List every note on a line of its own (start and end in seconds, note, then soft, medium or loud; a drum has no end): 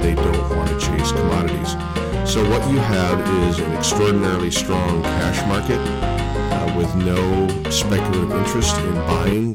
0.00 0.77 C#2 medium
0.00 0.11 F3 medium
0.00 0.12 F4 loud
0.00 0.12 F5 loud
0.00 low conga medium
0.00 low timbale medium
0.00 short guiro medium
0.00 maracas medium
0.17 0.47 F3 medium
0.17 0.31 G#3 medium
0.17 0.31 G#4 medium
0.17 0.31 G#5 medium
0.17 low conga medium
0.17 low timbale medium
0.17 short guiro medium
0.17 maracas soft
0.33 high conga soft
0.33 high timbale medium
0.33 long guiro medium
0.33 claves medium
0.33 maracas medium
0.50 0.98 G#3 loud
0.50 0.77 G#3 medium
0.50 0.77 G#4 medium
0.50 0.77 C5 medium
0.50 high conga soft
0.50 maracas soft
0.66 high conga medium
0.66 high timbale medium
0.66 short guiro medium
0.66 maracas medium
0.82 1.28 C#2 medium
0.82 1.09 F3 medium
0.82 1.09 F4 medium
0.82 1.09 F5 medium
0.82 high timbale medium
0.82 short guiro medium
0.82 maracas soft
0.98 1.29 A#3 loud
0.98 high conga soft
0.98 low conga medium
0.98 high timbale medium
0.98 long guiro medium
0.98 claves medium
0.98 maracas medium
1.15 1.28 G#3 medium
1.15 1.28 G#4 medium
1.15 1.29 C5 medium
1.15 maracas soft
1.31 2.07 D#2 medium
1.31 1.38 D#3 medium
1.31 1.58 F3 medium
1.31 1.58 F4 medium
1.31 1.58 F5 medium
1.31 high conga medium
1.31 high timbale medium
1.31 low timbale medium
1.31 short guiro medium
1.31 maracas medium
1.47 2.09 F3 medium
1.47 high conga medium
1.47 high timbale medium
1.47 short guiro medium
1.47 claves medium
1.47 maracas soft
1.63 1.90 G3 medium
1.63 1.90 G4 medium
1.63 1.91 G5 medium
1.63 high conga soft
1.63 long guiro medium
1.63 maracas medium
1.80 high conga soft
1.80 high timbale medium
1.80 maracas soft
1.96 2.10 A#3 medium
1.96 2.10 A#4 medium
1.96 2.10 C#5 medium
1.96 high conga medium
1.96 high timbale medium
1.96 short guiro medium
1.96 claves medium
1.96 maracas medium
2.12 2.58 A#1 medium
2.12 2.39 G3 medium
2.12 2.74 G3 loud
2.12 2.39 G4 medium
2.12 2.39 G5 medium
2.12 high conga soft
2.12 short guiro medium
2.12 maracas soft
2.29 high conga soft
2.29 high timbale medium
2.29 long guiro medium
2.29 maracas medium
2.44 2.72 A#3 medium
2.44 2.72 A#4 medium
2.44 2.72 C#5 medium
2.44 high conga soft
2.44 high timbale medium
2.44 claves medium
2.44 maracas soft
2.60 3.36 G#1 medium
2.60 high conga medium
2.60 low timbale medium
2.60 short guiro medium
2.60 maracas medium
2.77 3.08 F#3 medium
2.77 3.04 G#3 medium
2.77 3.04 G#4 medium
2.77 3.04 G#5 medium
2.77 high conga soft
2.77 high timbale medium
2.77 short guiro medium
2.77 maracas soft
2.93 high conga soft
2.93 high timbale medium
2.93 long guiro medium
2.93 claves medium
2.93 maracas medium
3.09 3.55 G#3 loud
3.09 3.37 B3 medium
3.09 3.37 B4 medium
3.09 3.37 D#5 medium
3.09 high conga soft
3.09 maracas soft
3.26 high conga loud
3.26 high timbale medium
3.26 short guiro medium
3.26 maracas medium
3.41 3.87 D#2 medium
3.41 3.69 G#3 medium
3.41 3.69 G#4 medium
3.41 3.69 G#5 medium
3.41 high timbale medium
3.41 short guiro medium
3.41 maracas soft
3.58 3.89 A#3 medium
3.58 high conga soft
3.58 low conga medium
3.58 high timbale medium
3.58 long guiro medium
3.58 claves medium
3.58 maracas medium
3.75 3.88 B3 medium
3.75 3.88 B4 medium
3.75 3.89 D#5 medium
3.75 high conga soft
3.75 maracas soft
3.90 4.66 G#1 medium
3.90 3.98 G#3 medium
3.90 4.18 G#3 medium
3.90 4.18 G#4 medium
3.90 4.18 G#5 medium
3.90 high conga medium
3.90 high timbale medium
3.90 low timbale medium
3.90 short guiro medium
3.90 maracas medium
4.07 4.43 F3 medium
4.07 high conga medium
4.07 high timbale medium
4.07 short guiro medium
4.07 claves medium
4.07 maracas soft
4.23 4.50 G#3 medium
4.23 4.50 G#4 medium
4.23 4.50 G#5 medium
4.23 high conga soft
4.23 long guiro medium
4.23 maracas medium
4.40 high conga soft
4.40 high timbale medium
4.40 maracas soft
4.55 4.69 C4 medium
4.55 4.69 C5 medium
4.55 4.69 D#5 medium
4.55 high conga loud
4.55 high timbale medium
4.55 short guiro medium
4.55 claves medium
4.55 maracas medium
4.72 5.02 D#2 medium
4.72 5.33 F#3 medium
4.72 4.99 G#3 medium
4.72 4.99 G#4 medium
4.72 4.99 G#5 medium
4.72 high conga soft
4.72 short guiro medium
4.72 maracas soft
4.88 high conga soft
4.88 high timbale medium
4.88 long guiro medium
4.88 maracas medium
5.04 5.20 D#2 medium
5.04 5.39 D#3 loud
5.04 5.31 C4 medium
5.04 5.31 C5 medium
5.04 5.32 D#5 medium
5.04 high timbale medium
5.04 claves medium
5.04 maracas soft
5.20 5.96 C#2 medium
5.20 high conga medium
5.20 short guiro medium
5.20 maracas medium
5.37 5.54 C#3 medium
5.37 5.64 F3 medium
5.37 5.64 F4 medium
5.37 5.64 F5 medium
5.37 high conga soft
5.37 high timbale medium
5.37 short guiro medium
5.37 maracas soft
5.53 6.20 C3 medium
5.53 high conga soft
5.53 high timbale medium
5.53 long guiro medium
5.53 claves medium
5.53 maracas medium
5.69 5.96 G#3 medium
5.69 5.97 G#4 medium
5.69 5.97 C5 medium
5.69 high conga soft
5.69 maracas soft
5.85 high conga medium
5.85 high timbale medium
5.85 short guiro medium
5.85 maracas medium
6.01 6.47 G#1 medium
6.01 6.29 F3 medium
6.01 6.29 F4 medium
6.01 6.29 F5 medium
6.01 high conga soft
6.01 high timbale medium
6.01 short guiro medium
6.01 maracas soft
6.18 6.84 C#3 medium
6.18 high conga soft
6.18 low conga medium
6.18 high timbale medium
6.18 long guiro medium
6.18 claves medium
6.18 maracas medium
6.34 6.48 G#3 medium
6.34 6.48 G#4 medium
6.34 6.49 C5 medium
6.34 high conga soft
6.34 maracas soft
6.50 7.26 A#1 medium
6.50 6.78 F3 medium
6.50 6.78 F4 medium
6.50 6.78 F5 medium
6.50 high conga medium
6.50 high timbale medium
6.50 low timbale medium
6.50 short guiro medium
6.50 maracas medium
6.67 high conga medium
6.67 high timbale medium
6.67 short guiro medium
6.67 claves medium
6.67 maracas soft
6.83 7.10 E3 medium
6.83 7.10 E4 medium
6.83 7.10 E5 medium
6.83 long guiro medium
6.83 maracas medium
6.99 high conga soft
6.99 high timbale medium
6.99 maracas soft
7.16 7.30 G#3 medium
7.16 7.30 G#4 medium
7.16 7.30 A#4 medium
7.16 high conga loud
7.16 high timbale loud
7.16 short guiro medium
7.16 claves medium
7.16 maracas medium
7.32 7.77 D#2 medium
7.32 7.59 G3 medium
7.32 7.59 G4 medium
7.32 7.59 G5 medium
7.32 short guiro medium
7.32 maracas soft
7.48 high conga soft
7.48 high timbale medium
7.48 long guiro medium
7.48 maracas medium
7.65 7.92 A#3 medium
7.65 7.92 A#4 medium
7.65 7.92 C#5 medium
7.65 high conga soft
7.65 high timbale loud
7.65 claves medium
7.65 maracas soft
7.80 8.56 G#1 medium
7.80 high conga medium
7.80 low timbale medium
7.80 short guiro medium
7.80 maracas medium
7.97 8.28 F#3 medium
7.97 8.24 G#3 medium
7.97 8.24 G#4 medium
7.97 8.24 G#5 medium
7.97 high timbale medium
7.97 short guiro medium
7.97 maracas soft
8.13 high conga soft
8.13 high timbale loud
8.13 long guiro medium
8.13 claves medium
8.13 maracas medium
8.30 8.56 B2 medium
8.30 8.61 A#3 loud
8.30 8.57 G#4 medium
8.30 8.57 D#5 medium
8.30 high conga soft
8.30 maracas soft
8.45 high conga loud
8.45 high timbale medium
8.45 short guiro medium
8.45 maracas medium
8.61 9.07 D#2 loud
8.61 8.89 G#3 medium
8.61 8.93 G#3 loud
8.61 8.89 G#4 medium
8.61 8.89 G#5 medium
8.61 high conga soft
8.61 high timbale medium
8.61 short guiro medium
8.61 maracas soft
8.78 high conga soft
8.78 low conga medium
8.78 high timbale loud
8.78 long guiro medium
8.78 claves medium
8.78 maracas medium
8.95 9.25 F#3 medium
8.95 9.08 B3 medium
8.95 9.08 B4 medium
8.95 9.09 D#5 medium
8.95 high conga soft
8.95 maracas soft
9.10 9.33 A#1 medium
9.10 9.33 G#3 medium
9.10 9.33 G#4 medium
9.10 9.33 G#5 medium
9.10 high conga medium
9.10 high timbale medium
9.10 short guiro medium
9.10 maracas medium
9.27 9.33 F3 medium
9.27 high conga medium
9.27 high timbale medium
9.27 short guiro medium
9.27 claves medium
9.27 maracas soft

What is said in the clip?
they don't want to chase commodities. So what you have is an extraordinarily strong cash market uh, with no speculative interest in buying